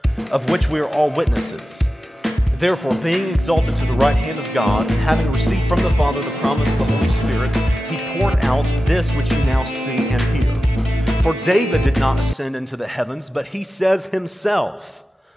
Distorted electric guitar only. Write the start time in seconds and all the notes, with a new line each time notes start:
3.57 A3
3.80 A3
4.01 E4
4.14 A3
4.36 C4
5.12 D4
5.34 A3
5.56 A3
5.78 E4
5.91 A3
6.13 C4
6.57 A3
6.66 A4
6.89 E4
7.02 A3
7.10 A3
7.33 A3
7.55 E4
7.67 A3
7.89 C4
8.65 D4
8.87 A3
9.09 A3
9.31 E4
9.44 A3
9.66 C4
10.41 D4
10.63 A3
10.85 A3
11.08 E4
11.20 A3
11.42 C4
12.18 D4